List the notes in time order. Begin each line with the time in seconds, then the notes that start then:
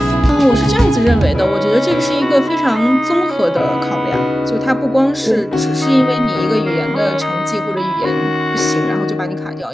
Already playing: B1 C#3 G#3 B3 C#4 E4 G#4 E5
0.10 B3 E4 G#4, closed hi-hat
0.24 G#4 G#5, kick, snare
0.39 muted clean electric guitar stroke, snare
0.52 C#2 B3 E4 G#4
0.66 muted clean electric guitar stroke, high tom
0.79 C#3, muted clean electric guitar stroke, kick, clap, mid tom
0.94 B3 E4 G#4
1.06 C#2 B3 E4 G#4, floor tom
1.21 B1, muted clean electric guitar stroke, floor tom
1.34 C#3 B3 D#4 E4
1.39 C#4
1.90 C#3 B3 D#4 E4
2.21 F#4
2.48 E4
2.75 D#4
3.30 C#4
3.56 C#3 B3 D#4 E4
4.12 C#3 B3 D#4 F#4
5.51 D#3 A#3 C#4 F#4
5.82 D#4
6.35 D#3 A#3 C#4 F#4
6.66 A#3
6.95 C#4
7.21 D#4
7.76 E4
8.02 D#3 A#3 C#4 F#4
8.57 D#3 A#3 C#4 F#4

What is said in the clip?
嗯，我是这样子认为的。我觉得这个是一个非常综合的考量，就它不光是只是因为你一个语言的成绩或者语言不行，然后就把你卡掉。